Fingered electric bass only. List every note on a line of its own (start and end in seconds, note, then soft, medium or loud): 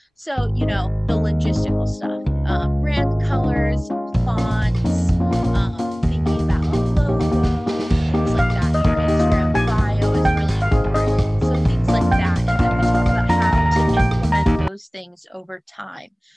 0.37 0.70 G#1 medium
0.73 1.05 G#1 medium
1.08 1.52 D#2 medium
1.55 1.67 G#1 medium
1.68 1.89 G#1 medium
2.26 2.59 C#2 medium
2.62 2.94 C#2 medium
2.97 3.40 G#1 medium
3.44 3.55 C#2 medium
3.57 3.78 C#2 medium
4.15 4.48 A#1 medium
4.50 4.82 A#1 medium
4.85 5.29 F2 medium
5.32 5.44 A#1 medium
5.45 5.66 A#1 medium
6.03 6.36 D#2 medium
6.39 6.71 D#2 medium
6.74 7.17 A#1 medium
7.21 7.32 D#2 medium
7.33 7.54 D#2 medium
7.91 8.24 D#2 loud
8.28 8.59 A#1 medium
8.62 8.83 D#2 loud
8.85 8.96 D#2 medium
8.97 9.51 D#2 medium
9.55 9.77 A#1 loud
9.79 10.11 G#1 loud
10.14 10.46 D#2 medium
10.49 10.70 G#1 loud
10.73 10.83 G#1 medium
10.84 11.38 G#1 medium
11.41 11.63 D#2 medium
11.66 11.98 A#1 loud
12.01 12.33 F2 medium
12.36 12.57 A#1 loud
12.59 12.70 A#1 loud
12.71 13.25 A#1 loud
13.29 13.51 F2 loud
13.53 13.86 D#2 loud
13.88 14.20 A#1 medium
14.23 14.44 D#2 loud
14.46 14.57 D#2 loud
14.59 14.68 D#2 medium